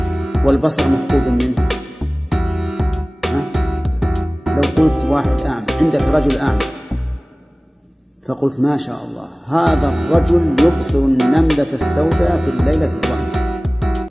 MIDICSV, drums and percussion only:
0, 0, Header, 1, 2, 480
1, 0, Start_track
1, 0, Key_signature, 1, "minor"
1, 0, Tempo, 612245
1, 1818, Time_signature, 4, 2, 24, 8
1, 11041, End_track
2, 0, Start_track
2, 0, Title_t, "Drums"
2, 272, Note_on_c, 9, 36, 94
2, 350, Note_off_c, 9, 36, 0
2, 381, Note_on_c, 9, 42, 67
2, 459, Note_off_c, 9, 42, 0
2, 615, Note_on_c, 9, 37, 96
2, 618, Note_on_c, 9, 38, 119
2, 694, Note_off_c, 9, 37, 0
2, 697, Note_off_c, 9, 38, 0
2, 858, Note_on_c, 9, 42, 72
2, 860, Note_on_c, 9, 36, 84
2, 936, Note_off_c, 9, 42, 0
2, 938, Note_off_c, 9, 36, 0
2, 1099, Note_on_c, 9, 38, 65
2, 1177, Note_off_c, 9, 38, 0
2, 1234, Note_on_c, 9, 36, 89
2, 1312, Note_off_c, 9, 36, 0
2, 1335, Note_on_c, 9, 37, 96
2, 1338, Note_on_c, 9, 42, 81
2, 1339, Note_on_c, 9, 38, 125
2, 1414, Note_off_c, 9, 37, 0
2, 1416, Note_off_c, 9, 42, 0
2, 1417, Note_off_c, 9, 38, 0
2, 1818, Note_on_c, 9, 36, 102
2, 1818, Note_on_c, 9, 42, 78
2, 1896, Note_off_c, 9, 36, 0
2, 1896, Note_off_c, 9, 42, 0
2, 2192, Note_on_c, 9, 36, 102
2, 2270, Note_off_c, 9, 36, 0
2, 2300, Note_on_c, 9, 42, 67
2, 2378, Note_off_c, 9, 42, 0
2, 2535, Note_on_c, 9, 37, 95
2, 2538, Note_on_c, 9, 38, 116
2, 2613, Note_off_c, 9, 37, 0
2, 2616, Note_off_c, 9, 38, 0
2, 2777, Note_on_c, 9, 42, 72
2, 2780, Note_on_c, 9, 36, 83
2, 2855, Note_off_c, 9, 42, 0
2, 2858, Note_off_c, 9, 36, 0
2, 3020, Note_on_c, 9, 36, 91
2, 3098, Note_off_c, 9, 36, 0
2, 3154, Note_on_c, 9, 36, 86
2, 3232, Note_off_c, 9, 36, 0
2, 3257, Note_on_c, 9, 42, 80
2, 3336, Note_off_c, 9, 42, 0
2, 3629, Note_on_c, 9, 37, 91
2, 3632, Note_on_c, 9, 38, 112
2, 3708, Note_off_c, 9, 37, 0
2, 3711, Note_off_c, 9, 38, 0
2, 3738, Note_on_c, 9, 42, 78
2, 3739, Note_on_c, 9, 36, 107
2, 3817, Note_off_c, 9, 36, 0
2, 3817, Note_off_c, 9, 42, 0
2, 4112, Note_on_c, 9, 36, 101
2, 4190, Note_off_c, 9, 36, 0
2, 4221, Note_on_c, 9, 42, 68
2, 4299, Note_off_c, 9, 42, 0
2, 4455, Note_on_c, 9, 37, 93
2, 4458, Note_on_c, 9, 38, 112
2, 4534, Note_off_c, 9, 37, 0
2, 4537, Note_off_c, 9, 38, 0
2, 4699, Note_on_c, 9, 42, 69
2, 4701, Note_on_c, 9, 36, 82
2, 4777, Note_off_c, 9, 42, 0
2, 4779, Note_off_c, 9, 36, 0
2, 4940, Note_on_c, 9, 38, 63
2, 5019, Note_off_c, 9, 38, 0
2, 5074, Note_on_c, 9, 36, 88
2, 5153, Note_off_c, 9, 36, 0
2, 5177, Note_on_c, 9, 37, 97
2, 5179, Note_on_c, 9, 42, 80
2, 5180, Note_on_c, 9, 38, 124
2, 5256, Note_off_c, 9, 37, 0
2, 5258, Note_off_c, 9, 42, 0
2, 5259, Note_off_c, 9, 38, 0
2, 7579, Note_on_c, 9, 36, 110
2, 7579, Note_on_c, 9, 42, 81
2, 7657, Note_off_c, 9, 36, 0
2, 7657, Note_off_c, 9, 42, 0
2, 7952, Note_on_c, 9, 36, 103
2, 8030, Note_off_c, 9, 36, 0
2, 8060, Note_on_c, 9, 42, 69
2, 8138, Note_off_c, 9, 42, 0
2, 8296, Note_on_c, 9, 37, 99
2, 8299, Note_on_c, 9, 38, 125
2, 8374, Note_off_c, 9, 37, 0
2, 8377, Note_off_c, 9, 38, 0
2, 8538, Note_on_c, 9, 42, 74
2, 8540, Note_on_c, 9, 36, 86
2, 8617, Note_off_c, 9, 42, 0
2, 8619, Note_off_c, 9, 36, 0
2, 8779, Note_on_c, 9, 38, 66
2, 8858, Note_off_c, 9, 38, 0
2, 8914, Note_on_c, 9, 36, 96
2, 8992, Note_off_c, 9, 36, 0
2, 9016, Note_on_c, 9, 37, 100
2, 9018, Note_on_c, 9, 42, 85
2, 9019, Note_on_c, 9, 38, 124
2, 9095, Note_off_c, 9, 37, 0
2, 9097, Note_off_c, 9, 42, 0
2, 9098, Note_off_c, 9, 38, 0
2, 9499, Note_on_c, 9, 36, 106
2, 9499, Note_on_c, 9, 42, 82
2, 9577, Note_off_c, 9, 36, 0
2, 9577, Note_off_c, 9, 42, 0
2, 9872, Note_on_c, 9, 36, 102
2, 9950, Note_off_c, 9, 36, 0
2, 9981, Note_on_c, 9, 42, 68
2, 10059, Note_off_c, 9, 42, 0
2, 10216, Note_on_c, 9, 37, 97
2, 10219, Note_on_c, 9, 38, 127
2, 10295, Note_off_c, 9, 37, 0
2, 10298, Note_off_c, 9, 38, 0
2, 10459, Note_on_c, 9, 42, 73
2, 10460, Note_on_c, 9, 36, 85
2, 10537, Note_off_c, 9, 42, 0
2, 10539, Note_off_c, 9, 36, 0
2, 10700, Note_on_c, 9, 36, 93
2, 10778, Note_off_c, 9, 36, 0
2, 10833, Note_on_c, 9, 36, 90
2, 10912, Note_off_c, 9, 36, 0
2, 10938, Note_on_c, 9, 42, 82
2, 11016, Note_off_c, 9, 42, 0
2, 11041, End_track
0, 0, End_of_file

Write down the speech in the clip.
والبصر مفقود منه؟ ها؟ لو قلت واحد أعمى عندك رجل أعمى فقلت ما شاء الله هذا الرجل يبصر النملة السوداء في الليلة الظلمة